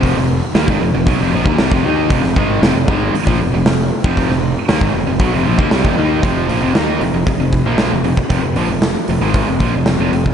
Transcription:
<<
  \new Staff \with { instrumentName = "Distorted electric guitar" } { \clef bass \time 4/4 \key f \minor \tempo 4 = 116 <f, c f>16 <f, c>8 r16 <ees bes>16 <aes, ees>16 <f, c>16 <f, c>16 <b, ges>16 <f, c>16 <bes, f>16 <ees bes>16 <c g>16 <f, c>16 <ees bes ees'>8 | <f, c>16 <f, c>16 <aes, ees aes>8 <f, c>16 <f, c>16 <aes, ees aes>8 r16 <bes, f>16 <f, c>16 <f, c>16 <f, c>8 r16 <f, c f>16~ | <f, c f>16 <f, c>8 r16 <ees bes>16 <aes, ees>16 <f, c>16 <f, c>16 <b, ges>16 <f, c>16 <bes, f>16 <ees bes>16 <c g>16 <f, c>16 <ees bes ees'>8 | <f, c f>8 <bes, f>16 <f, c>16 <ees bes ees'>8 <f, c>16 <f, c>16 <f, c>16 <f, c>8 <bes, f bes>8 <f, c>16 <f, c>16 r16 |
<f, c>16 <f, c>16 <bes, f>16 <f, c>8 r16 <f, c>16 <aes, ees aes>8 <f, c>16 <bes, f>16 <f, c>16 <f, c>16 <f, c>16 <f, c>8 | }
  \new Staff \with { instrumentName = "Overdriven electric guitar" } { \clef bass \time 4/4 \key f \minor <f, c f>16 <f, c>8 r16 <ees bes>16 <aes, ees>16 <f, c>16 <f, c>16 <b, ges>16 <f, c>16 <bes, f>16 <ees bes>16 <c g>16 <f, c>16 <ees bes ees'>8 | <f, c>16 <f, c>16 <aes, ees aes>8 <f, c>16 <f, c>16 <aes, ees aes>8 r16 <bes, f>16 <f, c>16 <f, c>16 <f, c>8 r16 <f, c f>16~ | <f, c f>16 <f, c>8 r16 <ees bes>16 <aes, ees>16 <f, c>16 <f, c>16 <b, ges>16 <f, c>16 <bes, f>16 <ees bes>16 <c g>16 <f, c>16 <ees bes ees'>8 | <f, c f>8 <bes, f>16 <f, c>16 <ees bes ees'>8 <f, c>16 <f, c>16 <f, c>16 <f, c>8 <bes, f bes>8 <f, c>16 <f, c>16 r16 |
<f, c>16 <f, c>16 <bes, f>16 <f, c>8 r16 <f, c>16 <aes, ees aes>8 <f, c>16 <bes, f>16 <f, c>16 <f, c>16 <f, c>16 <f, c>8 | }
  \new Staff \with { instrumentName = "Fingered electric bass" } { \clef bass \time 4/4 \key f \minor f,,16 f,,8 r16 ees,16 aes,,16 f,,16 f,,16 b,,16 f,,16 bes,,16 ees,16 c,16 f,,16 ees,8 | f,,16 f,,16 aes,,8 f,,16 f,,16 aes,,8 r16 bes,,16 f,,16 f,,16 f,,8 r16 f,,16~ | f,,16 f,,8 r16 ees,16 aes,,16 f,,16 f,,16 b,,16 f,,16 bes,,16 ees,16 c,16 f,,16 ees,8 | f,,8 bes,,16 f,,16 ees,8 f,,16 f,,16 r16 f,,8 bes,,8 f,,16 f,,16 r16 |
f,,16 f,,16 bes,,16 f,,8 r16 f,,16 aes,,8 f,,16 bes,,16 f,,16 f,,16 f,,16 f,,8 | }
  \new DrumStaff \with { instrumentName = "Drums" } \drummode { \time 4/4 <hho bd>16 sn8. <hho sn>16 bd8. <hho bd>8. bd16 <hho sn>16 bd8. | <hho bd>16 sn16 bd8 <hho sn>8 bd8 hho16 bd8. <hho sn>8. bd16 | <hho bd>16 sn8. <hho sn>16 bd8. <hho bd>8. bd16 <hho sn>16 bd8. | <hho bd>8 hho8 <hho sn>8 hho8 <hho bd>8 <hho bd>8 <hho sn>8 hho16 bd16 |
<hho bd>8 hho8 <hho sn>8 hho8 <hho bd>8 <hho bd>8 <hho sn>8 hho16 bd16 | }
>>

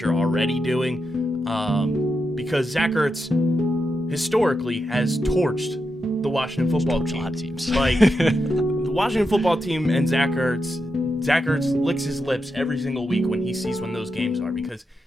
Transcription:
\new Staff \with { instrumentName = "Handpan" } { \time 3/4 \key e \mixolydian \tempo 4 = 110 << { b8 gis'4 r8 b4 | a8 fis'4 r8 a4 | b8 gis'4 r8 b4 | a8 fis'4 r8 a4 |
b8 gis'4 r8 b4 | a8 fis'4 r8 a4 | b8 gis'4 r8 b4 | cis'8 gis'4 r8 b4 |
a4 a'4 b4 | } \\ { e2. | d2. | e2. | d2. |
e2. | d2. | e2. | cis2. |
fis2. | } >> }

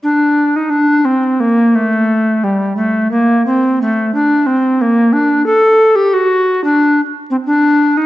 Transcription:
\new Staff \with { instrumentName = "Recorder" } { \time 4/4 \key d \phrygian \tempo 4 = 89 d'8. ees'16 d'8 c'8 bes8 a4 g8 | a8 bes8 c'8 a8 d'8 c'8 bes8 d'8 | a'8. g'16 fis'8. d'4 c'16 d'8. ees'16 | }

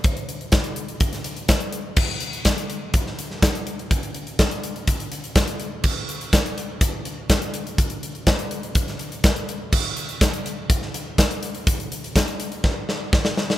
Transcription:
\new DrumStaff \with { instrumentName = "Drums" } \drummode { \time 4/4 \tempo 4 = 124 <hh bd>16 hh16 hh16 hh16 <hh bd sn>16 hh16 hh16 hh16 <hh bd>16 <hh sn>16 hh16 hh16 <hh bd sn>16 hh16 hh8 | <cymc bd>8 hh16 hh16 <hh bd sn>16 hh16 hh8 <hh bd>16 sn16 hh16 sn16 <hh bd sn>16 hh16 hh16 hh16 | <hh bd>16 hh16 hh16 hh16 <hh bd sn>16 hh16 hh16 hh16 <hh bd>16 hh16 hh16 hh16 <hh bd sn>16 hh16 hh8 | <cymc bd>8 hh16 hh16 <hh bd sn>16 hh16 hh8 <hh bd>8 hh8 <hh bd sn>16 hh16 hh16 hh16 |
<hh bd>16 hh16 hh16 hh16 <hh bd sn>16 hh16 hh16 hh16 <hh bd>16 <hh sn>16 hh16 hh16 <hh bd sn>16 hh16 hh8 | <cymc bd>8 hh16 hh16 <hh bd sn>16 hh16 hh8 <hh bd>16 sn16 hh8 <hh bd sn>16 hh16 hh16 hh16 | <hh bd>16 hh16 hh16 hh16 <hh bd sn>16 hh16 hh16 hh16 <bd sn>8 sn8 <bd sn>16 sn16 sn16 sn16 | }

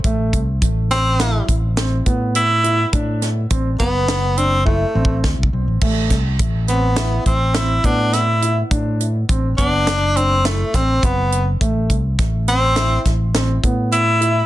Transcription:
<<
  \new Staff \with { instrumentName = "Grand piano" } { \time 5/4 \key a \dorian \tempo 4 = 104 a4 r8 c'8 e'4 c'8 b4 e'8 | d'4 c'8 b4 d'8 e'8 c'4 r8 | a4 r8 c'8 e'4 c'8 b4 e'8 | d'4 c'8 b4 d'8 e'8 c'4 r8 |
a4 r8 c'8 e'4 c'8 b4 e'8 | }
  \new Staff \with { instrumentName = "Tenor saxophone" } { \time 5/4 \key a \dorian r4. c'4 r4. e'4 | r4. b4 c'8 a4 r4 | r4. b4 c'8 e'8 d'8 e'8. r16 | r4. d'4 c'8 a8 c'8 b8. r16 |
r4. c'4 r4. e'4 | }
  \new Staff \with { instrumentName = "Fretless electric bass" } { \clef bass \time 5/4 \key a \dorian a,,8 c,8 a,,4. a,,4 a,4. | a,4 a,,8 fis,,2 a,,8 d,16 c,16 b,,16 a,,16 | a,,8 c,8 r4. a,,4 a,4. | a,4 a,,8 fis,,2 a,,8 fis,,4 |
a,,8 c,8 a,,4. a,,4 a,4. | }
  \new DrumStaff \with { instrumentName = "Drums" } \drummode { \time 5/4 <hh bd>8 <hh bd>8 <hh bd>8 <hh sn>8 <hh sn>8 <hh bd>8 <hh sn>8 <hh bd>8 hh8 hh8 | <hh bd>8 <hh sn>8 <hh bd>8 <hh bd>8 <hh sn>8 hh8 \tuplet 3/2 { bd8 r8 bd8 <bd sn>8 bd8 r8 } | <cymc bd>8 <hh bd sn>8 <hh bd>8 hh8 <hh sn>8 <hh bd>8 <hh sn>8 <hh bd>8 <hh sn>8 hh8 | <hh bd>8 hh8 <hh bd>8 <hh bd>8 <hh sn>8 hh8 <hh sn>8 <hh bd sn>8 <hh bd>8 hh8 |
<hh bd>8 <hh bd>8 <hh bd sn>8 hh8 <hh sn>8 <hh bd sn>8 <hh sn>8 <hh bd>8 hh8 hh8 | }
>>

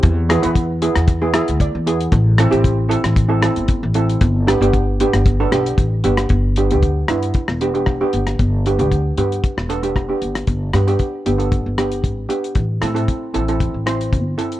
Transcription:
<<
  \new Staff \with { instrumentName = "Steel pan" } { \time 4/4 \key g \mixolydian \tempo 4 = 115 << { r2 r8 e''8 d''4 | r1 | r1 | r1 |
r1 | r1 | r1 | } \\ { r8 <b e' gis'>16 <b e' b'>8 r16 <b e' gis'>8 r16 <b e' gis'>16 <b e' gis'>8 r8 <b e' gis'>8 | r8 <c' e' a'>16 <c' e' g'>8 r16 <c' e' a'>8 r16 <c' e' a'>16 <c' e' a'>8 r8 <c' e' a'>8 | r8 <b d' g'>16 <b d' g'>8 r16 <b d' g'>8 r16 <b d' a'>16 <b d' g'>8 r8 <b d' g'>8 | r8 <b d' g'>16 <b d' g'>8 r16 <b d' e'>8 r8 <b d' g'>16 <b d' g'>16 r16 <b d' g'>8. |
r8 <b d' g'>16 <b d' g'>8 r16 <b d' g'>8 r8 <b d' a'>16 <b d' g'>16 r16 <b d' g'>8. | r8 <b d' g'>16 <b d' g'>8 r16 <b d' g'>16 <b d' a'>8 r16 <b d' g'>8 r8 <b d' g'>8 | r8 <c' e' a'>16 <c' e' a'>8 r16 <c' e' a'>16 <c' e' a'>8 r16 <c' e' c''>8 r8 <c' e' a'>8 | } >> }
  \new Staff \with { instrumentName = "Upright bass" } { \clef bass \time 4/4 \key g \mixolydian e,8. e,4 e,4 d,8 e,8. | a,,8. a,,4 a,,4 g,,8 a,,8. | g,,8. g,,4 g,,8. b,,8 a,,8 g,,8 | g,,8. d,8. g,8 r16 e,,4~ e,,16 g,,8 |
g,,8. d,8. g,8 r16 e,,4~ e,,16 g,,8 | g,,8 g,8 r8 g,,8. g,,8. aes,,8 r8 | a,,8 a,8 r8 a,,8. a,,8. g,,8 r8 | }
  \new DrumStaff \with { instrumentName = "Drums" } \drummode { \time 4/4 <hh bd>8 <hh ss>16 hh16 <hh bd>8 hh16 <hh ss>16 <hh bd>8 <hh ss>16 hh16 <hh bd>8 hh16 hh16 | <hh bd>8 <hh ss>16 hh16 <hh bd>8 hh16 <hh ss>16 <hh bd>8 <hh ss>16 hh16 <hh bd>8 hh16 hh16 | <hh bd>8 <hh ss>16 hh16 <hh bd>8 hh16 <hh ss>16 <hh bd>8 <hh ss>16 hh16 <hh bd>8 hh16 <hh ss>16 | <hh bd>8 hh16 hh16 <hh bd>8 <hh ss>16 hh16 <hh bd>16 ss16 hh16 hh16 <hh bd ss>8 hh16 <hh ss>16 |
<hh bd>8 hh16 hh16 <hh bd>8 hh16 hh16 <hh bd>16 ss16 hh16 hh16 <hh bd ss>8 hh16 <hh ss>16 | <hh bd>8 <hh ss>16 hh16 <hh bd>8 hh16 hh16 <hh bd>8 <hh ss>16 hh16 <hh bd>8 hh16 hh16 | <hh bd>8 <hh ss>16 hh16 <hh bd>8 hh16 hh16 <hh bd>8 <hh ss>16 hh16 <hh bd>8 hh16 hh16 | }
>>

